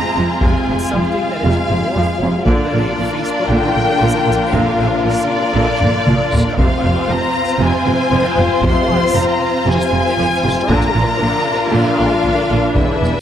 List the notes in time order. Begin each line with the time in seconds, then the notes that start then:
Already playing: G#3 C4 F4 G#4 A#5
0.16 F1 F2 C3
0.42 F1 F2 C3 G#5, taiko
0.68 F1 F2 C3
0.94 F1 F2 F3 F5
1.45 F1 F2 C3
1.69 F1 F2 C3
1.96 F1 F2 F3
2.21 F1 F2 C3
2.45 A#1 A#2 D3 A#3 D4 F4 A#4 D5, taiko
2.72 A#1 A#2 D3
2.97 A#1 A#2 F3
3.48 A#1 A#2 D3 G5
3.75 A#1 A#2 D3
4.01 A#1 A#2 F3
4.27 A#1 A#2 D3
4.52 A#1 A#2 D3 F5, taiko
4.78 A#1 A#2 D3
5.03 A#1 A#2 F3 D5
5.54 A#1 A#2 D3
5.80 A#1 A#2 D3, taiko low-mid
6.06 A#1 A#2 F3, taiko mid
6.33 A#1 A#2 D3, taiko low
6.58 F1 F2 C3 C4 F4 C5 F5, taiko
6.83 F1 F2 C3
7.08 F1 F2 F3 A#5
7.59 F1 F2 C3 G#5
7.85 F1 F2 C3
8.11 F1 F2 F3
8.36 F1 F2 C3
8.62 F1 F2 C3 C6, taiko
8.88 F1 F2 C3
9.14 F1 F2 F3 A#5
9.66 F1 F2 C3 G#5
9.92 F1 F2 C3
10.18 F1 F2 F3
10.43 F1 F2 C3
10.67 A#1 A#2 D3 D4 F4 A#4 A#5, taiko
10.95 A#1 A#2 D3
11.20 A#1 A#2 F3
11.71 A#1 A#2 D3 F5
11.97 A#1 A#2 D3
12.24 A#1 A#2 F3
12.50 A#1 A#2 D3
12.73 E1 E2 D3 E4 G#4 B4 E5, taiko
13.02 E1 E2 E3